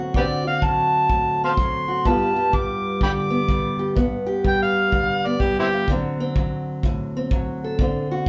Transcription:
Already playing: steel-string acoustic guitar A2 D3 F#3 C4 F#4
0.14 steel-string acoustic guitar D3 C4, harmonica G4 B4 D5, kick
0.47 steel-string acoustic guitar F#4, harmonica F5
0.62 steel-string acoustic guitar F#3, harmonica A5, kick
1.10 steel-string acoustic guitar A2, kick
1.44 steel-string acoustic guitar C4, harmonica F5 A5 C6
1.57 steel-string acoustic guitar F#3, kick
1.88 steel-string acoustic guitar F#4
2.05 steel-string acoustic guitar G2 G3 B3 F4 G4, harmonica A5, kick
2.36 steel-string acoustic guitar G4
2.52 steel-string acoustic guitar G3, harmonica D6, kick
3.01 steel-string acoustic guitar D3, harmonica G5 B5 D6, kick
3.30 steel-string acoustic guitar B3
3.49 steel-string acoustic guitar G3, kick
3.79 steel-string acoustic guitar G4
3.95 steel-string acoustic guitar G2 B3, kick
4.26 steel-string acoustic guitar G4
4.44 steel-string acoustic guitar G3, harmonica G5, kick
4.63 harmonica F5
4.92 steel-string acoustic guitar D3, kick
5.26 steel-string acoustic guitar B3, harmonica D5
5.40 steel-string acoustic guitar G3, harmonica G4, kick
5.59 harmonica C4 E4 G4
5.73 steel-string acoustic guitar F4
5.88 steel-string acoustic guitar D3 F#3 C4, kick
6.20 steel-string acoustic guitar C4
6.36 steel-string acoustic guitar F#3, kick
6.83 steel-string acoustic guitar A2, kick
7.17 steel-string acoustic guitar C4
7.31 steel-string acoustic guitar F#3, kick
7.64 steel-string acoustic guitar A4
7.79 steel-string acoustic guitar D3 C4, kick
8.11 steel-string acoustic guitar F#4

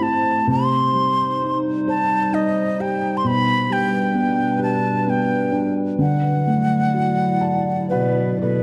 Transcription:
Already playing: felt piano A2 E3 C4 G4, ambient pad A3 G4 C5
0.00 felt piano E4, flute A5
0.47 felt piano C3, ambient pad G3 D#4 C5, flute C6
0.94 felt piano G3
1.42 felt piano D#4
1.88 felt piano C5, flute A5
2.32 felt piano D#4, flute D#5
2.80 felt piano G4, flute G5
3.17 flute C6
3.24 felt piano B2, ambient pad B2 G3 D4 B4, flute B5
3.70 felt piano G3, flute G5
4.14 felt piano B3
4.59 felt piano G4
4.63 flute A5
5.07 felt piano B3, flute G5
5.52 felt piano D4
5.99 felt piano D3, ambient pad F#3 E4 D5, flute F#5
6.47 felt piano A3
6.94 felt piano F#4
7.41 felt piano D5 A5
7.89 cello B2, felt piano F#4 F#5, flute B4
8.41 cello B2, felt piano A4 D5, flute B4

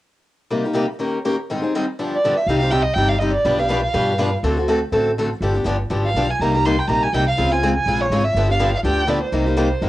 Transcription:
0.50 steel-string acoustic guitar C3 G3 A#3 D#4 G4
0.64 steel-string acoustic guitar A#3 D#4 G4
0.73 steel-string acoustic guitar C3 G3 A#3 D#4 G4
0.99 steel-string acoustic guitar D#3 A#3 C#4 G4 A#4
1.25 steel-string acoustic guitar D#3 A#3 C#4 G4 A#4
1.50 steel-string acoustic guitar G#2 D#3 G3 C4 D#4 G#4
1.62 steel-string acoustic guitar G3 C4 D#4 G#4
1.75 steel-string acoustic guitar G#2 D#3 G3 C4 D#4 G#4
1.99 steel-string acoustic guitar G2 D3 F3 B3 D4 G4
2.15 violin D5
2.24 steel-string acoustic guitar G2 D3 F3 B3 D4 G4
2.36 violin E5
2.47 upright bass C2, steel-string acoustic guitar C3 G3 C4 D#4 G4, violin F5
2.59 steel-string acoustic guitar C4 D#4 G4, violin F5
2.71 steel-string acoustic guitar C3 G3 C4 D#4 G4, violin G5
2.83 violin D#5
2.94 upright bass G1, steel-string acoustic guitar C3 C4, violin G5
2.98 steel-string acoustic guitar G3 D#4 G4
3.09 violin F5
3.18 steel-string acoustic guitar C3 G3 C4 D#4 G4, violin D#5
3.33 violin D5
3.45 upright bass B1, steel-string acoustic guitar B2 F3 B3 D4 G4 B4
3.59 steel-string acoustic guitar B3 D4 G4 B4, violin F5
3.69 steel-string acoustic guitar B2 F3 B3 D4 G4 B4
3.83 violin F5
3.94 upright bass G2, steel-string acoustic guitar B2 F3 B3 D4 G4 B4
4.18 steel-string acoustic guitar B2 F3 B3 D4 G4 B4
4.43 upright bass D2, steel-string acoustic guitar D3 A3 C4 F#4 A4
4.57 steel-string acoustic guitar C4 F#4 A4
4.68 steel-string acoustic guitar D3 A3 C4 F#4 A4
4.92 upright bass A1, steel-string acoustic guitar D3 A3 C4 F#4 A4
5.18 steel-string acoustic guitar D3 A3 C4 F#4 A4
5.40 upright bass G1, steel-string acoustic guitar D3 F3 B3 D4 G4
5.54 steel-string acoustic guitar B3 D4 G4
5.64 upright bass G1, steel-string acoustic guitar D3 F3 B3 D4 G4
5.90 upright bass G#1, steel-string acoustic guitar D3 F3 B3 D4 G4
6.06 violin F5
6.14 upright bass B1, steel-string acoustic guitar D3 F3 B3 D4 G4
6.30 violin G#5
6.40 upright bass C2, steel-string acoustic guitar C3 G3 A#3 D#4 G4, violin A#5
6.54 steel-string acoustic guitar A#3 D#4 G4, violin A#5
6.65 steel-string acoustic guitar C3 G3 A#3 D#4 G4, violin C6
6.79 violin G5
6.88 upright bass A#1, steel-string acoustic guitar C3 G3 A#3 D#4 G4, violin A#5
7.03 violin G#5
7.13 upright bass C2, steel-string acoustic guitar C3 G3 A#3 D#4 G4, violin G5
7.28 violin F5
7.37 upright bass C#2, steel-string acoustic guitar C#3 G#3 C4 F4 G#4
7.51 steel-string acoustic guitar C4 F4 G#4, violin G#5
7.63 steel-string acoustic guitar C#3 G#3 C4 F4 G#4
7.76 violin G#5
7.86 upright bass A#1, steel-string acoustic guitar C#3 G#3 C4 F4 G#4
8.01 violin C#5
8.10 upright bass G#1, steel-string acoustic guitar C#3 G#3 C4 F4 G#4
8.24 violin E5
8.35 upright bass G1, steel-string acoustic guitar D3 F3 B3 D4 G4
8.49 steel-string acoustic guitar B3 D4 G4, violin F5
8.59 steel-string acoustic guitar D3 F3 B3 D4 G4
8.75 violin F5
8.83 upright bass D2, steel-string acoustic guitar D3 F3 B3 D4 G4, violin G5
9.07 steel-string acoustic guitar D3 F3 B3 D4 G4, violin D5
9.24 violin C5
9.32 upright bass C2, steel-string acoustic guitar C3 G3 A#3 D#4 G4
9.46 steel-string acoustic guitar A#3 D#4 G4
9.56 steel-string acoustic guitar C3 G3 A#3 D#4 G4
9.81 upright bass G1, steel-string acoustic guitar C3 G3 A#3 D#4 G4

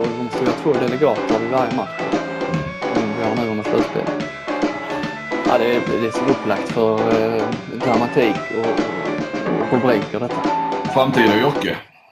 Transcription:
Already playing: harmonica A4
0.04 fingered electric bass A1, kick, snare, ride
0.32 fingered electric bass E2, overdriven electric guitar A2 G3 C#4 F#4, upright piano C#4 F#4 G4 B4, snare, ride
0.45 fingered electric bass E2, overdriven electric guitar A2 G3 C#4 F#4, snare, ride
0.74 fingered electric bass G2, upright piano C#4 F#4 G4 B4, snare, ride
0.87 fingered electric bass F#2, harmonica E5, kick, snare, ride
1.15 fingered electric bass D2, overdriven electric guitar A2 G3 C#4 F#4, upright piano C#4 F#4 G4 B4, harmonica C5, snare, ride
1.29 fingered electric bass E2, overdriven electric guitar A2 G3 C#4 F#4, harmonica E5, snare, ride
1.57 fingered electric bass C#2, upright piano C#4 F#4 G4 B4, harmonica G5, snare, ride
1.70 fingered electric bass A1, kick, snare, ride
1.86 harmonica E5
1.98 fingered electric bass E2, overdriven electric guitar A2 G3 C#4 F#4, upright piano C#4 F#4 G4 B4, snare, ride
2.11 fingered electric bass E2, overdriven electric guitar A2 G3 C#4 F#4, harmonica C5, snare, ride
2.40 fingered electric bass G2, upright piano C#4 F#4 G4 B4, snare, ride
2.53 fingered electric bass F#2, kick, snare, ride
2.69 harmonica C#5
2.82 fingered electric bass D2, overdriven electric guitar A2 G3 C#4 F#4, upright piano C#4 F#4 G4 B4, snare, ride
2.95 fingered electric bass E2, overdriven electric guitar A2 G3 C#4 F#4, snare, ride
3.23 fingered electric bass F#1, upright piano C#4 F#4 G4 B4, snare, ride
3.36 fingered electric bass E1, kick, snare, ride
3.64 fingered electric bass B1, overdriven electric guitar E3 D4 G#4 C#5, upright piano D4 F#4 G#4 C#5, snare, ride
3.78 fingered electric bass B1, overdriven electric guitar E3 D4 G#4 C#5, snare, ride
4.06 fingered electric bass D2, upright piano D4 F#4 G#4 C#5, snare, ride
4.20 fingered electric bass C#2, harmonica E5, kick, snare, ride
4.47 fingered electric bass A1, overdriven electric guitar E3 D4 G#4 C#5, upright piano D4 F#4 G#4 C#5, harmonica C5, snare, ride
4.60 fingered electric bass B1, overdriven electric guitar E3 D4 G#4 C#5, harmonica E5, snare, ride
4.89 fingered electric bass C#2, upright piano D4 F#4 G#4 C#5, harmonica A5, snare, ride
5.03 fingered electric bass D2, kick, snare, ride
5.18 harmonica E5
5.31 fingered electric bass A2, overdriven electric guitar D3 C4 F#4 B4, upright piano C4 E4 F#4 B4, snare, ride
5.44 fingered electric bass A2, overdriven electric guitar D3 C4 F#4 B4, harmonica C5, snare, ride
5.73 fingered electric bass C3, upright piano C4 E4 F#4 B4, snare, ride
5.87 fingered electric bass B2, kick, snare, ride
6.03 harmonica D5
6.14 fingered electric bass G2, overdriven electric guitar D3 C4 F#4 B4, upright piano C4 E4 F#4 B4, snare, ride
6.27 fingered electric bass A2, overdriven electric guitar D3 C4 F#4 B4, snare, ride
6.56 fingered electric bass B1, upright piano C4 E4 F#4 B4, snare, ride
6.69 fingered electric bass A1, kick, snare, ride
6.97 fingered electric bass E2, overdriven electric guitar A2 G3 C#4 F#4, upright piano C#4 F#4 G4 B4, snare, ride
7.11 fingered electric bass E2, overdriven electric guitar A2 G3 C#4 F#4, snare, ride
7.39 fingered electric bass G2, upright piano C#4 F#4 G4 B4, snare, ride
7.52 fingered electric bass F#2, kick, snare, ride
7.80 fingered electric bass D2, overdriven electric guitar A2 G3 C#4 F#4, upright piano C#4 F#4 G4 B4, harmonica C6, snare, ride
7.93 fingered electric bass E2, overdriven electric guitar A2 G3 C#4 F#4, harmonica A5, snare, ride
8.21 fingered electric bass D2, upright piano C#4 F#4 G4 B4, harmonica G5, snare, ride
8.35 fingered electric bass E1, harmonica E5, kick, snare, ride
8.63 fingered electric bass B1, overdriven electric guitar E3 D4 G#4 C#5, upright piano D4 F#4 G#4 C#5, harmonica G5, snare, ride
8.76 fingered electric bass B1, overdriven electric guitar E3 D4 G#4 C#5, harmonica E5, snare, ride
9.04 fingered electric bass D2, upright piano D4 F#4 G#4 C#5, harmonica D5, snare, ride
9.18 fingered electric bass C#2, harmonica C5, kick, snare
9.33 snare
9.46 fingered electric bass A1, overdriven electric guitar E3 D4 G#4 C#5, upright piano D4 F#4 G#4 C#5, harmonica D5, high tom
9.60 fingered electric bass B1, overdriven electric guitar E3 D4 G#4 C#5, harmonica C5, mid tom
9.74 mid tom
9.88 fingered electric bass G#1, upright piano D4 F#4 G#4 C#5, harmonica A4, floor tom
10.02 fingered electric bass A1, kick, snare, ride
10.29 fingered electric bass E2, overdriven electric guitar A2 G3 C#4 F#4, upright piano C#4 F#4 G4 B4 B5, snare, ride
10.41 fingered electric bass E2, overdriven electric guitar A2 G3 C#4 F#4, upright piano G#5, snare, ride
10.46 upright piano A5
10.71 fingered electric bass G2, upright piano C#4 F#4 G4 B4, snare, ride
10.85 fingered electric bass F#2, upright piano F#5, kick, snare, ride
11.01 upright piano E5
11.12 fingered electric bass D2, overdriven electric guitar A2 G3 C#4 F#4, upright piano C#4 F#4 G4 B4 A5, snare, ride
11.26 fingered electric bass E2, overdriven electric guitar A2 G3 C#4 F#4, snare, ride
11.54 fingered electric bass E2, upright piano C#4 F#4 G4 B4, snare, ride

